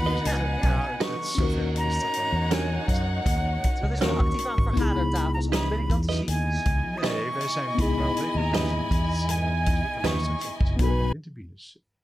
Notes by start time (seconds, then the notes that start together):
Already playing: D#2 B3 D#4 F#4 B4 F#5 B5
0.06 F#4 B4 D#5
0.25 C#2 G#5, closed hi-hat
0.63 B1, kick, closed hi-hat
1.00 F#4 B4 D#5 C#6, snare, closed hi-hat
1.35 D#2 C#4 D#4, kick, crash
1.39 D#4 F#4 A#4 C#5 F#5
1.76 A#5, closed hi-hat
2.14 closed hi-hat
2.33 E2
2.51 C#4 F#4 A#4 G#5, snare, closed hi-hat
2.88 F#2 F#5, kick, closed hi-hat
3.26 D#2, kick, closed hi-hat
3.64 kick, closed hi-hat
3.83 C#2
4.00 D#2 C#4 D#4 F#4 A#4 C#6, snare, closed hi-hat
4.20 kick
4.39 closed hi-hat
4.58 G#1, kick
4.73 C#2 B3 D#4, kick, closed hi-hat
4.78 E4 G#4 B5
5.15 closed hi-hat
5.34 A#5
5.52 E4 B4 D#5 B5, snare, closed hi-hat
5.90 E2, kick, closed hi-hat
6.09 E4 B4 D#5, snare
6.28 D#2 E4 D#5 G#5, closed hi-hat
6.66 C#2, kick, closed hi-hat
6.98 D#6
7.03 E4 B4 D#5 C#6, snare, closed hi-hat
7.41 closed hi-hat
7.75 C#2 B3 D#4, kick, closed hi-hat
7.80 E4 G#4 B5
8.17 closed hi-hat
8.35 D#2 A#5
8.54 E4 B4 D#5 B5, snare, closed hi-hat
8.91 E2, kick, closed hi-hat
9.29 G#5, closed hi-hat
9.66 kick, closed hi-hat
10.04 D#2 E4 B4 D#5 C#6, snare, closed hi-hat
10.41 closed hi-hat
10.61 F#1, kick
10.76 B1 B3 D#4 B4 G#5, kick, closed hi-hat
10.81 F#4 A4 B5
10.90 B4